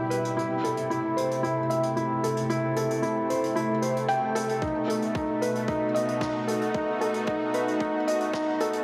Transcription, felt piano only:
0.00 0.37 E4 medium
0.00 0.10 B4 medium
0.00 0.40 E5 medium
0.00 0.39 G5 medium
0.10 0.26 B4 medium
0.37 0.63 E4 medium
0.64 0.89 A4 medium
0.90 1.16 E4 medium
1.17 1.42 C5 medium
1.43 1.59 E4 medium
1.70 1.95 E5 medium
1.97 2.22 E4 medium
2.24 2.39 A4 medium
2.50 2.75 E4 medium
2.77 3.02 A4 medium
3.02 3.28 E4 medium
3.30 3.55 C5 medium
3.56 3.71 E4 medium
3.82 4.08 C5 medium
4.09 4.34 G5 medium
4.35 4.61 A4 medium
4.62 4.87 D#4 medium
4.88 5.14 A4 medium
5.15 5.41 D#4 medium
5.42 5.67 B4 medium
5.68 5.84 D#4 medium
5.95 6.20 D#5 medium
6.21 6.46 D#4 medium
6.48 6.63 A4 medium
6.74 7.00 D#4 medium
7.01 7.26 A4 medium
7.27 7.53 D#4 medium
7.54 7.80 B4 medium
7.81 7.96 D#4 medium
8.08 8.33 D#5 medium
8.34 8.59 D#4 medium
8.61 8.76 A4 medium

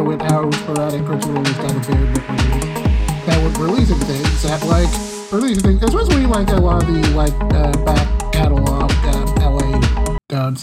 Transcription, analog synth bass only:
0.00 0.15 G#1 loud
0.29 0.41 G#1 loud
0.43 0.77 B1 loud
0.76 0.87 D#1 medium
0.90 0.97 G#1 medium
1.13 1.24 G#2 medium
1.22 1.34 G#1 medium
1.36 1.44 G#1 medium
1.60 1.84 F#1 medium
1.83 2.01 G#1 loud
2.16 2.27 G#1 loud
2.29 2.63 B1 loud
2.62 2.73 D#1 medium
2.76 2.83 G#1 medium
2.99 3.10 G#2 medium
3.09 3.20 G#1 medium
3.22 3.30 G#1 medium
3.46 3.70 F#1 medium
3.69 3.87 G#1 loud
4.02 4.13 G#1 loud
4.15 4.50 B1 loud
4.48 4.59 D#1 medium
4.62 4.69 G#1 medium
5.88 5.99 G#1 loud
6.01 6.36 B1 medium
6.34 6.45 D#1 medium
6.48 6.56 G#1 medium
6.71 6.82 G#2 medium
6.81 6.92 G#1 medium
6.94 7.02 G#1 medium
7.18 7.42 F#1 medium
7.41 7.59 G#1 loud
7.74 7.85 G#1 loud
7.87 8.22 B1 loud
8.20 8.31 D#1 medium
8.34 8.42 G#1 medium
8.57 8.68 G#2 medium
8.67 8.78 G#1 medium
8.80 8.88 G#1 medium
9.04 9.29 F#1 medium
9.27 9.45 G#1 loud
9.60 9.71 G#1 loud
9.74 10.08 B1 loud
10.06 10.17 D#1 medium

